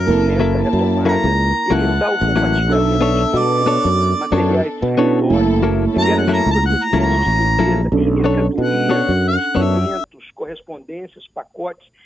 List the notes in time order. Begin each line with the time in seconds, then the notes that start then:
Already playing: A#4
0.07 F#1 A#3 E4 A4 A#4
0.40 F#3 A#3 E4 A4
0.58 A#3 E4 A5
0.73 F#2
1.05 F#3 A#3 E4 A4 A#5
1.24 C#2
1.70 C#2 F#3 A#3 E4 A4 F#5 A5
2.21 A1
2.36 F#3 A#3 E4 A4
2.68 B1 B3 C#4 D4 A4
2.73 E5
3.01 B3 D4 A4 C#5
3.19 D4 A4
3.33 B2
3.38 D5
3.66 B3 D4 A4 C#5
3.85 F#2
4.32 F#2 B3 D4 A4 C#5
4.82 B2
4.98 B3 C#4 D4 E4 A4 C#5
5.30 F#1 A3 A#3 E4 A4
5.63 F#3 A#3 E4 A4
5.82 C#4 E4 A4
5.96 F#2 A#5
6.18 F#5
6.28 F#3 A#3 E4 A4
6.33 A#5
6.46 C#2
6.51 A#5
6.66 F#5
6.84 A#5
6.92 C#2 F#3 A#3 C#4 E4 F#4 A4
6.99 A#5
7.26 A1
7.59 A#1 F#3 A#3 E4 A4
7.92 B1 C#4 D4 A4
8.24 B3 D4 A4 C#5
8.58 B2 F#5
8.89 B3 D4 A4 C#5
9.08 F#2
9.28 F#5
9.55 F#2 B3 D4 A4 C#5
9.61 E5